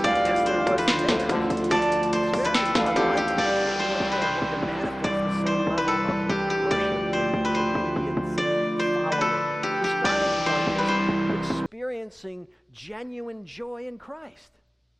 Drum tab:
HH |x--x--x--x--x-----x--x--x--x--x--x--x-----x-x-x-|x--x--x--x--x-----o--x--x--x--x--x--x-----x--x--|------------------------------------------------|------------------------------------------------|
SD |------------------------o-----o-----------------|------------------------o-----o-----------------|------------------------------------------------|------------------------------------------------|
BD |o-----------------o-----------o-----o-----------|o-----------------o-----------o-----o-----------|------------------------------------------------|------------------------------------------------|

HH |------------------------------------------------|------------------------------------------------|------------------------------------------------|
SD |------------------------------------------------|------------------------------------------------|------------------------------------------------|
BD |------------------------------------------------|------------------------------------------------|------------------------------------------------|